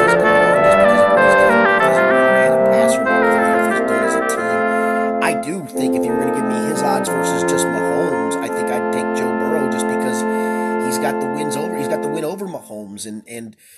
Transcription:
0.00 0.53 D2 medium
0.00 0.55 F3 medium
0.00 1.50 D5 medium
0.07 0.24 F3 medium
0.07 0.15 A#4 medium
0.22 0.40 A3 medium
0.22 0.55 A4 loud
0.39 0.54 F3 medium
0.54 1.79 G2 medium
0.54 0.71 D3 medium
0.54 2.14 G3 medium
0.54 0.86 E5 loud
0.69 0.87 G3 medium
0.85 1.02 A#3 medium
0.85 1.16 D5 medium
1.01 1.18 G3 medium
1.17 1.35 D3 medium
1.17 1.51 C5 loud
1.34 1.51 G3 medium
1.49 1.67 A#3 medium
1.49 1.67 A#4 loud
1.65 1.80 G3 medium
1.65 1.79 G4 medium
1.80 2.91 C3 medium
1.80 1.99 E3 medium
1.80 1.87 A4 loud
1.80 3.06 E5 medium
1.96 2.14 G3 medium
1.96 2.12 F4 medium
2.11 2.30 C4 medium
2.11 2.44 G4 medium
2.28 2.43 G3 medium
2.43 2.61 E3 medium
2.43 3.04 A#3 medium
2.60 2.78 G3 medium
2.76 2.93 A#3 medium
2.92 3.08 C4 medium
3.06 3.69 F2 medium
3.06 3.74 A3 medium
3.06 3.57 C4 medium
3.06 3.24 C5 loud
3.06 3.74 F5 medium
3.22 3.40 A#4 medium
3.38 3.56 A4 medium
3.55 3.70 F4 medium
3.70 4.41 C2 medium
3.70 4.38 A#3 medium
3.70 4.39 C4 medium
3.70 3.78 G4 medium
3.70 4.40 E5 medium
3.88 4.05 F4 medium
4.03 4.21 E4 medium
4.21 4.37 G4 medium
4.37 5.42 F2 soft
4.37 5.40 A3 soft
4.37 5.40 C4 soft
4.37 5.05 F4 medium
4.37 5.40 F5 soft
5.74 6.33 F2 soft
5.74 6.08 C4 medium
6.06 6.41 A#3 medium
6.06 6.72 C4 soft
6.06 6.72 D#4 soft
6.06 6.72 A5 soft
6.39 6.99 F2 soft
6.39 6.72 A3 medium
6.73 7.06 G3 medium
6.73 7.06 C4 soft
6.73 7.06 D#4 soft
6.73 7.05 A5 soft
7.06 7.66 F2 medium
7.06 8.09 F3 medium
7.06 7.40 C#4 soft
7.06 7.40 F4 soft
7.06 7.39 A#5 soft
7.40 8.10 C#4 soft
7.40 8.10 F4 soft
7.40 8.10 A#5 soft
7.75 8.39 F2 medium
8.11 8.47 C#4 soft
8.11 8.46 F4 soft
8.11 8.47 A#5 soft
8.47 12.19 F2 soft
8.47 12.18 A3 soft
8.47 12.19 C4 soft
8.47 12.18 F4 soft
8.47 12.18 A5 soft

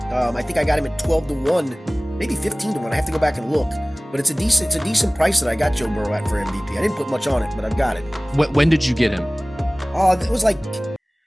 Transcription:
0.00 0.59 G#1 medium
0.00 0.62 G#2 medium
0.00 1.83 G#2 medium
0.00 0.83 F3 medium
0.00 1.84 G#3 medium
0.00 0.21 A#3 medium
0.00 0.41 C4 medium
0.00 1.84 C4 medium
0.00 1.85 F4 medium
0.00 1.85 G#4 medium
0.00 1.89 A#4 medium
0.00 1.85 C5 medium
0.00 8.51 F5 medium
0.00 0.45 G5 loud
0.00 5.59 A#5 medium
0.00 closed hi-hat medium
0.21 1.04 A#3 medium
0.21 open hi-hat medium
0.42 1.45 C4 medium
0.42 0.66 F5 medium
0.42 closed hi-hat medium
0.63 1.03 G#1 loud
0.63 1.96 G#2 medium
0.63 1.47 D#5 medium
0.63 kick medium
0.63 closed hi-hat medium
0.84 1.25 F3 medium
0.84 closed hi-hat medium
1.04 1.45 G#1 loud
1.04 2.71 A#3 medium
1.04 kick loud
1.04 closed hi-hat medium
1.25 1.67 F3 medium
1.46 1.96 C4 medium
1.46 clap loud
1.46 closed hi-hat medium
1.67 2.12 F3 medium
1.67 closed hi-hat medium
1.86 2.48 C#2 medium
1.86 5.16 C#3 medium
1.86 2.28 C#3 medium
1.86 5.17 G#3 medium
1.86 5.59 D#4 medium
1.86 5.17 D#4 medium
1.86 5.18 F4 medium
1.86 5.59 C#5 medium
1.86 kick loud
1.86 open hi-hat medium
1.90 5.19 A#4 medium
2.09 3.12 D#4 medium
2.30 3.95 C#3 medium
2.30 3.52 G5 loud
2.30 closed hi-hat medium
2.50 2.92 F3 medium
2.50 cross-stick loud
2.50 closed hi-hat medium
2.71 3.54 A#3 medium
2.71 closed hi-hat medium
2.92 3.36 C#2 loud
2.92 3.33 F3 medium
2.92 kick medium
2.92 closed hi-hat medium
3.13 3.75 D#4 medium
3.13 clap loud
3.13 closed hi-hat medium
3.34 3.54 C#3 medium
3.34 4.17 F3 medium
3.34 closed hi-hat medium
3.54 3.95 C#2 loud
3.54 4.37 A#3 medium
3.54 4.00 F5 medium
3.54 kick loud
3.54 open hi-hat medium
3.75 4.79 D#4 medium
3.75 closed hi-hat medium
3.96 5.71 C#3 medium
3.96 4.34 C#5 loud
3.96 closed hi-hat medium
4.17 4.58 F3 medium
4.17 closed hi-hat soft
4.33 4.42 D5 medium
4.38 4.82 C#2 loud
4.38 5.21 A#3 medium
4.38 4.83 D#5 medium
4.38 kick loud
4.38 closed hi-hat medium
4.58 5.00 F3 medium
4.79 5.00 G#2 loud
4.79 5.42 D#4 medium
4.79 5.43 F5 medium
4.79 clap loud
4.79 closed hi-hat medium
5.00 5.61 C#2 medium
5.00 5.83 F3 medium
5.00 kick medium
5.00 closed hi-hat medium
5.21 6.04 A#3 medium
5.21 open hi-hat medium
5.42 5.87 D#4 medium
5.61 6.07 G#1 loud
5.61 8.50 G#2 medium
5.61 7.28 G#2 medium
5.61 8.50 G#3 medium
5.61 5.70 B3 soft
5.61 8.51 F4 medium
5.61 8.52 G#4 medium
5.61 8.52 C5 medium
5.61 10.96 A#5 medium
5.61 kick loud
5.61 closed hi-hat medium
5.65 8.52 A#4 medium
5.65 6.08 G#5 loud
5.69 8.54 C4 medium
5.84 6.25 F3 medium
5.84 cross-stick loud
5.84 closed hi-hat medium
6.05 6.25 G#2 loud
6.05 6.88 A#3 medium
6.05 6.50 A#5 loud
6.05 closed hi-hat medium
6.26 6.69 G#1 loud
6.26 6.67 F3 medium
6.26 kick medium
6.26 closed hi-hat medium
6.46 7.08 C4 medium
6.46 7.13 C6 loud
6.46 clap loud
6.46 closed hi-hat medium
6.67 6.87 D#2 medium
6.67 7.50 F3 medium
6.67 closed hi-hat medium
6.88 7.71 A#3 medium
6.88 open hi-hat medium
7.08 8.11 C4 medium
7.08 7.31 A#5 loud
7.08 closed hi-hat medium
7.30 7.70 G#1 loud
7.30 8.63 G#2 medium
7.30 8.10 G#5 loud
7.30 kick medium
7.30 closed hi-hat medium
7.50 7.92 F3 medium
7.50 closed hi-hat soft
7.71 8.51 G#1 loud
7.71 9.37 A#3 medium
7.71 kick medium
7.71 closed hi-hat medium
7.92 8.33 F3 medium
8.13 8.63 C4 medium
8.13 clap loud
8.13 closed hi-hat medium
8.34 8.78 F3 medium
8.34 closed hi-hat medium
8.53 9.55 C#2 loud
8.53 10.58 C#3 medium
8.53 8.95 C#3 medium
8.53 10.59 G#3 medium
8.53 10.59 D#4 medium
8.53 10.96 F4 medium
8.53 10.60 F4 medium
8.53 10.61 C#5 medium
8.53 10.61 D#5 medium
8.53 kick loud
8.53 open hi-hat medium
8.57 10.60 A#4 medium
8.75 9.79 D#4 medium
8.96 10.71 C#3 medium
8.96 9.42 D#5 loud
8.96 closed hi-hat medium
9.17 9.58 F3 medium
9.17 cross-stick loud
9.17 closed hi-hat medium
9.38 10.21 A#3 medium
9.38 9.81 F5 loud
9.38 closed hi-hat medium
9.59 10.19 C#2 medium
9.59 10.00 F3 medium
9.59 kick loud
9.59 closed hi-hat medium
9.79 10.42 D#4 medium
9.79 10.60 C#5 loud
9.79 clap loud
9.79 closed hi-hat medium
10.00 10.84 F3 medium
10.00 closed hi-hat medium
10.21 10.61 G#1 loud
10.21 10.96 A#3 medium
10.21 kick loud
10.21 closed hi-hat medium
10.42 10.87 D#4 medium
10.42 closed hi-hat medium
10.61 10.96 G#2 medium
10.61 10.96 G#3 medium
10.61 10.96 C4 medium
10.61 10.96 F4 medium
10.61 10.96 C5 medium
10.61 10.96 G#5 medium
10.61 closed hi-hat medium
10.65 10.96 A#4 medium
10.65 10.96 C5 loud
10.84 10.96 F3 medium
10.84 closed hi-hat soft

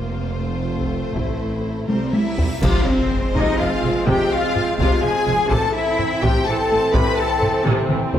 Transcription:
0.00 1.12 F1 medium
0.00 1.12 F2 medium
0.00 1.10 F3 medium
0.00 0.39 A#3 soft
0.00 1.84 C4 medium
0.00 1.12 F4 medium
0.00 1.86 C5 medium
0.43 1.88 A3 soft
0.79 taiko soft
1.14 1.87 A1 medium
1.14 1.87 A2 medium
1.14 1.84 E3 soft
1.14 1.88 E4 soft
1.14 taiko medium
1.14 reverse cymbal medium
1.87 2.41 C2 soft
1.87 2.41 C3 soft
1.87 2.42 G3 soft
1.87 2.34 A#3 soft
1.87 2.11 C4 medium
1.87 2.11 C4 soft
1.87 2.40 A#4 soft
1.87 2.11 C5 medium
1.87 taiko high medium
2.12 2.61 E4 medium
2.12 2.62 E4 medium
2.12 2.61 E5 medium
2.12 2.62 E5 medium
2.12 taiko high medium
2.38 taiko low medium
2.62 2.71 F1 medium
2.62 2.85 C3 medium
2.62 5.47 F3 medium
2.62 5.47 G#3 medium
2.62 5.47 C4 medium
2.62 2.86 F4 medium
2.62 2.86 F4 loud
2.62 2.86 F5 medium
2.62 2.87 F5 medium
2.62 concert bass drum medium
2.62 taiko medium
2.62 crash medium
2.62 impact medium
2.85 3.34 C4 medium
2.85 3.35 C4 loud
2.85 3.34 C5 medium
2.85 3.35 C5 medium
3.11 taiko low-mid medium
3.35 3.44 F1 medium
3.35 3.58 C3 medium
3.35 3.58 D#4 medium
3.35 3.59 D#4 loud
3.35 3.59 D#5 medium
3.35 taiko medium
3.58 3.69 F1 medium
3.58 3.68 F3 medium
3.58 4.08 F4 medium
3.58 4.06 F5 medium
3.58 4.08 F5 medium
3.84 3.93 F1 medium
3.84 3.92 G#3 medium
4.06 4.16 F1 medium
4.06 4.30 C3 medium
4.06 4.31 G4 medium
4.06 4.31 G4 loud
4.06 4.30 G5 medium
4.06 4.31 G5 medium
4.06 taiko medium
4.30 4.64 F4 medium
4.30 4.78 F4 loud
4.30 4.77 F5 medium
4.30 4.78 F5 medium
4.56 taiko low-mid medium
4.78 4.88 F1 medium
4.78 5.01 C3 medium
4.78 5.02 F4 medium
4.78 5.02 F4 loud
4.78 5.02 F5 medium
4.78 taiko medium
5.01 5.12 F1 medium
5.01 5.12 F3 medium
5.01 5.50 G#4 medium
5.01 5.50 G#4 loud
5.01 5.51 G#5 loud
5.01 5.50 G#5 medium
5.27 5.36 F1 medium
5.27 5.35 G#3 medium
5.50 5.59 A1 medium
5.50 5.73 C3 medium
5.50 8.19 E3 medium
5.50 8.19 C4 medium
5.50 5.74 A4 medium
5.50 5.75 A4 loud
5.50 5.74 A5 medium
5.50 5.75 A5 medium
5.50 taiko medium
5.74 6.21 E4 medium
5.74 6.22 E4 loud
5.74 6.22 E5 medium
5.99 taiko low-mid medium
6.22 6.31 A1 medium
6.22 6.45 C3 medium
6.22 6.46 G4 loud
6.22 6.46 G4 medium
6.22 6.46 G5 loud
6.22 taiko medium
6.46 6.55 A1 medium
6.46 6.55 E3 medium
6.46 6.94 A4 loud
6.46 6.94 A4 medium
6.46 6.94 A5 medium
6.71 6.79 A1 medium
6.71 6.79 A3 medium
6.94 7.02 A1 loud
6.94 7.16 C3 medium
6.94 7.18 B4 medium
6.94 7.17 B4 loud
6.94 7.18 B5 loud
6.94 7.17 B5 loud
6.94 taiko loud
7.17 7.65 A4 medium
7.17 7.66 A4 loud
7.17 7.65 A5 medium
7.42 taiko low-mid medium
7.66 7.74 A1 medium
7.66 7.88 C3 medium
7.66 taiko mid medium
7.89 7.98 A1 medium
7.89 7.97 E3 medium
7.89 taiko mid medium
8.14 8.19 A1 medium
8.14 8.19 A3 medium
8.14 taiko low loud

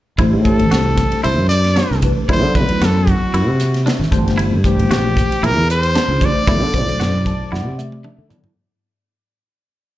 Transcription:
0.18 0.34 A1 medium
0.18 0.41 E3 medium
0.18 0.41 A3 medium
0.18 0.41 D4 medium
0.18 0.37 E4 medium
0.18 0.41 G4 medium
0.18 0.41 C5 medium
0.18 kick loud
0.18 ride medium
0.33 0.61 A2 medium
0.45 1.31 E3 medium
0.45 1.31 A3 medium
0.45 1.31 D4 medium
0.45 1.31 G4 medium
0.45 1.20 A4 medium
0.45 1.31 C5 medium
0.45 kick medium
0.45 hi-hat pedal medium
0.45 ride medium
0.59 0.69 A1 medium
0.59 ride medium
0.71 1.03 C2 medium
0.71 0.89 F#4 medium
0.71 snare medium
0.71 ride medium
0.97 kick medium
0.97 snare soft
0.97 hi-hat pedal medium
0.97 ride medium
1.12 muted fretless electric bass stroke soft
1.12 ride medium
1.23 1.39 C2 medium
1.23 1.42 E4 medium
1.23 1.48 C5 medium
1.23 ride medium
1.39 1.80 F#2 medium
1.49 1.98 D5 medium
1.49 hi-hat pedal medium
1.49 ride medium
1.64 snare soft
1.64 ride medium
1.76 1.94 D4 medium
1.76 snare medium
1.76 ride medium
1.91 2.11 C2 medium
1.91 snare soft
2.02 2.25 E3 medium
2.02 2.24 A3 soft
2.02 2.25 D4 medium
2.02 2.25 G4 medium
2.02 2.25 B4 medium
2.02 kick medium
2.02 hi-hat pedal medium
2.02 ride medium
2.29 2.42 D2 medium
2.29 2.51 F#3 medium
2.29 2.51 B3 medium
2.29 2.47 E4 medium
2.29 2.51 E4 medium
2.29 2.51 A4 medium
2.29 2.58 C5 medium
2.29 2.51 D5 medium
2.29 kick medium
2.29 ride medium
2.42 2.69 D3 medium
2.55 3.41 F#3 medium
2.55 3.41 B3 medium
2.55 3.41 E4 medium
2.55 3.41 A4 medium
2.55 2.86 B4 medium
2.55 3.41 D5 medium
2.55 kick medium
2.55 hi-hat pedal medium
2.55 ride soft
2.69 2.79 D2 medium
2.69 ride medium
2.81 3.13 F#2 medium
2.81 3.00 F#4 medium
2.81 3.11 A4 medium
2.81 snare medium
2.81 ride medium
3.07 3.87 F#4 medium
3.07 kick medium
3.07 hi-hat pedal medium
3.07 ride medium
3.22 muted fretless electric bass stroke soft
3.34 3.48 F#2 medium
3.34 3.52 E4 medium
3.34 ride medium
3.48 3.89 C3 medium
3.60 snare soft
3.60 hi-hat pedal medium
3.60 ride medium
3.74 snare soft
3.74 ride medium
3.86 4.04 D4 medium
3.86 4.11 E5 medium
3.86 snare medium
3.86 ride medium
3.99 4.09 G#1 medium
3.99 snare soft
4.12 4.54 G1 medium
4.12 4.55 E3 medium
4.12 4.55 A3 medium
4.12 4.55 D4 medium
4.12 4.55 G4 medium
4.12 4.55 C5 medium
4.12 4.36 A5 medium
4.12 kick loud
4.12 hi-hat pedal medium
4.12 ride medium
4.28 snare soft
4.28 ride medium
4.38 4.56 E4 medium
4.38 ride medium
4.52 4.79 G2 medium
4.64 5.49 E3 medium
4.64 5.50 A3 medium
4.64 5.50 D4 medium
4.64 5.50 G4 medium
4.64 5.47 G4 medium
4.64 5.50 C5 medium
4.64 kick medium
4.64 hi-hat pedal medium
4.64 ride medium
4.78 4.88 G1 medium
4.78 ride medium
4.90 5.22 A#1 medium
4.90 5.09 F#4 medium
4.90 snare medium
4.90 ride medium
5.17 kick medium
5.17 hi-hat pedal medium
5.17 ride medium
5.30 muted fretless electric bass stroke soft
5.30 ride medium
5.43 5.56 A#1 medium
5.43 5.61 E4 medium
5.43 5.70 A#4 medium
5.43 ride medium
5.56 5.97 E2 medium
5.70 6.27 C5 medium
5.70 hi-hat pedal medium
5.70 ride medium
5.83 ride medium
5.95 6.13 D4 medium
5.95 snare medium
5.95 ride medium
6.08 6.29 C#2 medium
6.21 6.43 E3 medium
6.21 6.43 A3 medium
6.21 6.43 D4 medium
6.21 6.43 G4 medium
6.21 6.43 C5 medium
6.21 kick medium
6.21 hi-hat pedal medium
6.21 ride medium
6.25 8.06 D5 loud
6.47 6.62 D2 medium
6.47 6.69 F#3 medium
6.47 6.69 B3 medium
6.47 6.69 E4 medium
6.47 6.66 E4 medium
6.47 6.69 A4 medium
6.47 6.69 D5 medium
6.47 kick loud
6.47 ride medium
6.62 6.87 D3 medium
6.74 7.59 B2 medium
6.74 7.59 F#3 medium
6.74 7.59 E4 medium
6.74 7.59 A4 medium
6.74 7.59 C5 medium
6.74 kick medium
6.74 hi-hat pedal medium
6.74 ride medium
6.87 6.97 D2 medium
6.87 ride medium
7.00 7.31 F#2 medium
7.00 7.18 F#4 medium
7.00 snare loud
7.00 ride medium
7.26 7.51 A5 medium
7.26 kick medium
7.26 hi-hat pedal medium
7.26 ride medium
7.40 muted fretless electric bass stroke soft
7.52 7.66 F#2 medium
7.52 7.70 E4 medium
7.52 7.76 F#5 medium
7.52 snare medium
7.66 8.07 C3 medium
7.78 8.02 E5 medium
7.78 hi-hat pedal medium
7.78 high tom medium
7.92 high tom medium
8.04 8.22 D4 medium
8.04 8.29 E5 medium
8.04 mid tom medium
8.18 8.39 D3 medium
8.29 8.51 F#3 medium
8.29 8.51 B3 medium
8.29 8.51 E4 medium
8.29 8.51 A4 medium
8.29 8.52 D5 medium
8.29 floor tom medium
8.29 hi-hat pedal medium
8.44 floor tom medium

